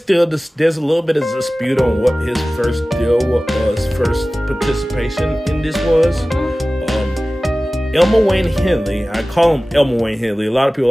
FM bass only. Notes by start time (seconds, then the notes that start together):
1.79 D#2
2.07 D#2
2.35 D#2
2.64 D2
2.92 D#2
3.20 D#2
3.49 D2
3.77 G1
4.05 G#1
4.34 G#1
4.62 G#1
4.90 G1
5.18 G#1
5.47 G#1
5.75 G1
6.03 A#1
6.32 C2
6.60 C2
6.88 C2
7.17 A#1
7.45 C2
7.73 C2
8.01 A#1
8.30 G#1
8.58 A#1
8.86 A#1
9.15 A#1
9.43 G#1
9.71 A#1
9.99 A#1
10.28 G#1
10.56 G#1